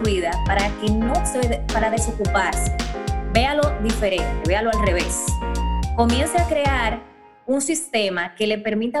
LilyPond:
<<
  \new Staff \with { instrumentName = "Flute" } { \time 4/4 \key aes \major \tempo 4 = 109 r8 bes''16 r8. aes''8 aes''8 f''16 r16 ees''16 r16 aes''16 r16 | f''8 f''8. r16 g''16 r8. f''16 r8. f''16 r16 | r8 c'''16 r8. bes''8 bes''8 g''16 r8. bes''16 r16 | aes''8 r2. r8 | }
  \new Staff \with { instrumentName = "Grand piano" } { \time 4/4 \key aes \major <aes c' ees' aes'>8 r16 <aes c' ees' aes'>8. r16 <aes c' ees' aes'>4 r16 <aes c' ees' aes'>8. r16 | <aes c' f' g'>4 r16 <aes c' f' g'>4 r16 <aes c' f' g'>8. r16 <aes c' f' bes'>8 | r8. <bes des' f' bes'>8. r16 <bes des' f' bes'>16 r4 <bes ees' g' bes'>8. r16 | <c' ees' aes'>8 r2. r8 | }
  \new Staff \with { instrumentName = "Analog synth bass" } { \clef bass \time 4/4 \key aes \major r8 aes,,4 aes,,4 aes,,4 aes,,8 | r8 aes,,4 aes,,4 aes,,4 aes,,8 | r8 bes,,4 bes,,4 ees,4 ees,16 r16 | aes,,8 r2. r8 | }
  \new DrumStaff \with { instrumentName = "Drums" } \drummode { \time 4/4 <hh bd>8 hh16 bd16 <hc hh sn>8 <hh bd>8 hh8 <hh bd>8 <hc hh sn>8 <hho bd>8 | <hh bd>8 hh16 bd16 <hc hh sn>8 <hh bd>8 <hh bd>8 <hh bd>8 <hc hh sn>8 hho8 | <hh bd>8 hh16 bd16 <hc hh sn>8 <hh bd>8 hh8 <hh bd>8 <hc hh sn>8 <hho bd>8 | <hc bd tomfh>4 r4 r4 r4 | }
>>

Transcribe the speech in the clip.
vida para que no se, para desocuparse. Véalo diferente, véalo al revés. Comience a crear un sistema que le permita